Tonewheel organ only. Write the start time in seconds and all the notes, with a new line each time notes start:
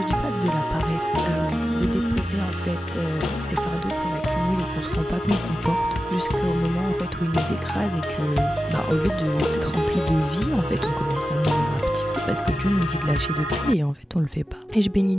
0.12 C#4 G#4 A#4
4.25 D#4 F4 G#4
8.36 D#4 F4 G#4
12.46 F4 G#4 D#5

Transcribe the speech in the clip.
Je dis pas de la paresse, euh, de déposer en fait euh, ces fardeaux qu'on accumule et qu'on se rend pas compte qu'on porte jusqu'au moment en fait où ils nous écrasent et que, bah, au lieu d'être rempli de vie, en fait, on commence à mourir à petit feu parce que Dieu nous dit de lâcher depuis et en fait on le fait pas je bénis